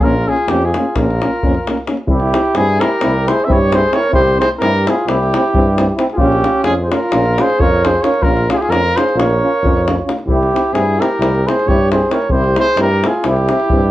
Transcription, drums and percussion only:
0.00 davul low
0.36 davul high
0.48 davul high
0.62 davul high
0.74 davul high
0.95 davul high, davul low
1.10 davul high
1.21 davul high
1.43 davul low
1.54 davul high
1.67 davul high
1.77 davul high
1.87 davul high
1.97 davul high
2.08 davul low
2.20 davul high
2.34 davul high
2.55 davul high
2.81 davul high
3.01 davul high
3.14 davul high
3.28 davul high
3.40 davul high
3.50 davul low
3.72 davul high
3.93 davul high
4.03 davul high
4.13 davul low
4.28 davul high
4.42 davul high
4.62 davul high
4.87 davul high
5.09 davul high
5.23 davul high
5.34 davul high
5.44 davul high
5.55 davul low
5.78 davul high
5.99 davul high
6.10 davul high
6.18 davul low
6.32 davul high
6.44 davul high
6.64 davul high
6.91 davul high
7.12 davul high
7.25 davul high
7.38 davul high
7.50 davul high
7.60 davul low
7.84 davul high
8.04 davul high
8.13 davul high
8.22 davul low
8.37 davul high
8.50 davul high
8.62 davul high
8.72 davul high
8.86 davul high
8.97 davul high
9.09 davul high
9.20 davul high
9.65 davul low
9.77 davul high
9.88 davul high
10.09 davul high
10.19 davul high
10.29 davul low
10.43 davul high
10.56 davul high
10.75 davul high
11.02 davul high
11.22 davul high
11.35 davul high
11.49 davul high
11.59 davul high
11.69 davul low
11.92 davul high
12.11 davul high
12.22 davul high
12.30 davul low
12.44 davul high
12.56 davul high
12.77 davul high
13.04 davul high
13.24 davul high
13.36 davul high
13.49 davul high
13.60 davul high
13.70 davul low

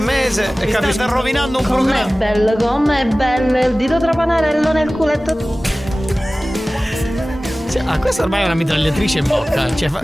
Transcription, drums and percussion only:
0.06 kick, closed hi-hat, crash
0.32 closed hi-hat
0.45 closed hi-hat
0.57 snare, closed hi-hat
0.83 kick, closed hi-hat
0.95 closed hi-hat
1.08 kick, closed hi-hat
1.33 kick, closed hi-hat
1.46 closed hi-hat
1.59 snare, closed hi-hat
1.84 closed hi-hat
1.97 closed hi-hat
2.10 kick, closed hi-hat
2.35 closed hi-hat
2.48 closed hi-hat
2.60 snare, closed hi-hat
2.86 kick, closed hi-hat
2.99 closed hi-hat
3.11 kick, closed hi-hat
3.37 closed hi-hat
3.50 closed hi-hat
3.62 snare, closed hi-hat
3.88 closed hi-hat
4.00 closed hi-hat
4.13 kick, closed hi-hat
4.38 closed hi-hat
4.51 closed hi-hat
4.64 snare, closed hi-hat
4.89 kick, closed hi-hat
5.02 closed hi-hat
5.15 kick, closed hi-hat
5.40 kick, closed hi-hat
5.53 closed hi-hat
5.66 snare, closed hi-hat
5.91 closed hi-hat
6.04 closed hi-hat
6.17 kick, closed hi-hat
6.42 closed hi-hat
6.55 closed hi-hat
6.67 snare, closed hi-hat
6.93 kick, closed hi-hat
7.05 closed hi-hat
7.18 kick, closed hi-hat
7.43 closed hi-hat
7.57 closed hi-hat
7.69 snare, closed hi-hat
7.95 closed hi-hat
8.07 closed hi-hat
8.20 kick, closed hi-hat
8.45 closed hi-hat
8.58 closed hi-hat
8.70 snare, closed hi-hat
8.96 kick, closed hi-hat
9.09 closed hi-hat
9.21 kick, closed hi-hat
9.47 kick, closed hi-hat
9.60 closed hi-hat
9.73 snare, closed hi-hat

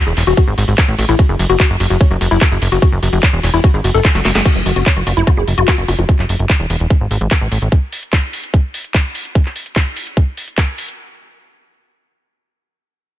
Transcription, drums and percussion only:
0.17 clap, open hi-hat, ride
0.27 closed hi-hat
0.37 kick, closed hi-hat
0.58 open hi-hat, ride
0.68 closed hi-hat
0.78 kick, clap, closed hi-hat
0.99 open hi-hat, ride
1.09 closed hi-hat
1.19 kick, closed hi-hat
1.39 open hi-hat, ride
1.50 closed hi-hat
1.60 kick, clap, closed hi-hat
1.80 open hi-hat, ride
1.90 closed hi-hat
2.01 kick, closed hi-hat
2.21 open hi-hat, ride
2.31 closed hi-hat
2.41 kick, clap, closed hi-hat
2.62 open hi-hat, ride
2.72 closed hi-hat
2.82 kick, closed hi-hat
3.03 open hi-hat, ride
3.13 closed hi-hat
3.23 kick, clap, closed hi-hat
3.43 clap, open hi-hat, ride
3.54 closed hi-hat
3.64 kick, closed hi-hat
3.84 open hi-hat, ride
3.94 closed hi-hat
4.05 kick, clap, closed hi-hat
4.15 snare
4.25 snare, open hi-hat, ride
4.35 snare, closed hi-hat
4.45 kick, closed hi-hat, crash
4.66 open hi-hat
4.76 closed hi-hat
4.86 kick, clap, closed hi-hat
5.07 open hi-hat
5.17 closed hi-hat
5.27 kick, closed hi-hat
5.48 open hi-hat
5.58 closed hi-hat
5.68 kick, clap, closed hi-hat
5.88 open hi-hat
5.99 closed hi-hat
6.09 kick, closed hi-hat
6.19 clap
6.29 open hi-hat
6.39 closed hi-hat
6.50 kick, clap, closed hi-hat
6.70 open hi-hat
6.80 closed hi-hat
6.90 kick, closed hi-hat
7.11 open hi-hat
7.21 closed hi-hat
7.31 kick, clap, closed hi-hat
7.52 open hi-hat
7.62 closed hi-hat
7.72 kick, closed hi-hat
7.92 open hi-hat
8.03 closed hi-hat
8.13 kick, clap, closed hi-hat
8.33 open hi-hat
8.43 closed hi-hat
8.54 kick, closed hi-hat
8.74 open hi-hat
8.84 closed hi-hat
8.94 kick, clap, closed hi-hat
9.15 open hi-hat
9.25 closed hi-hat
9.35 kick, closed hi-hat
9.45 clap
9.56 open hi-hat
9.66 closed hi-hat
9.76 kick, clap, closed hi-hat
9.96 open hi-hat
10.07 closed hi-hat
10.17 kick, closed hi-hat
10.37 open hi-hat
10.48 closed hi-hat
10.58 kick, clap, closed hi-hat
10.78 open hi-hat
10.88 closed hi-hat

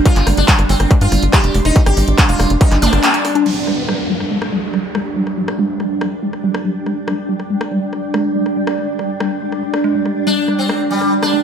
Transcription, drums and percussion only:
0.05 kick, cross-stick, closed hi-hat
0.16 clap, closed hi-hat
0.27 cross-stick, open hi-hat
0.37 closed hi-hat
0.48 kick, clap, closed hi-hat
0.59 cross-stick, closed hi-hat
0.69 open hi-hat
0.80 cross-stick, closed hi-hat
0.91 kick, closed hi-hat
1.01 closed hi-hat
1.12 cross-stick, open hi-hat
1.23 closed hi-hat
1.33 kick, cross-stick, clap, closed hi-hat
1.44 closed hi-hat
1.54 open hi-hat
1.65 cross-stick, closed hi-hat
1.76 kick, closed hi-hat
1.86 cross-stick, closed hi-hat
1.97 open hi-hat
2.08 closed hi-hat
2.18 kick, cross-stick, clap, closed hi-hat
2.29 closed hi-hat
2.40 cross-stick, open hi-hat
2.50 closed hi-hat
2.61 kick, closed hi-hat
2.71 cross-stick, clap, closed hi-hat
2.82 open hi-hat
2.93 cross-stick, closed hi-hat
3.03 clap, closed hi-hat
3.14 closed hi-hat
3.25 cross-stick, open hi-hat
3.35 closed hi-hat
3.46 crash
3.67 cross-stick
3.88 cross-stick
4.20 cross-stick
4.42 cross-stick
4.74 cross-stick
4.95 cross-stick
5.27 cross-stick
5.48 cross-stick
5.80 cross-stick
6.01 cross-stick
6.33 cross-stick
6.54 cross-stick
6.86 cross-stick
7.08 cross-stick
7.40 cross-stick
7.61 cross-stick
7.93 cross-stick
8.14 cross-stick
8.46 cross-stick
8.67 cross-stick
8.99 cross-stick
9.20 cross-stick
9.52 cross-stick
9.74 cross-stick
10.06 cross-stick
10.48 cross-stick
10.69 cross-stick
11.01 cross-stick
11.23 cross-stick

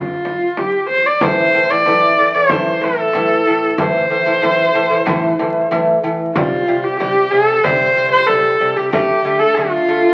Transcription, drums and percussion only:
0.25 frame drum
0.57 frame drum
0.90 frame drum
1.21 frame drum
1.54 frame drum
1.86 frame drum
2.18 frame drum
2.49 frame drum
2.82 frame drum
3.13 frame drum
3.47 frame drum
3.78 frame drum
4.11 frame drum
4.43 frame drum
4.76 frame drum
5.07 frame drum
5.39 frame drum
5.72 frame drum
6.04 frame drum
6.36 frame drum
7.00 frame drum
7.33 frame drum
7.64 frame drum
8.28 frame drum
8.61 frame drum
8.93 frame drum
9.26 frame drum
9.57 frame drum
9.89 frame drum

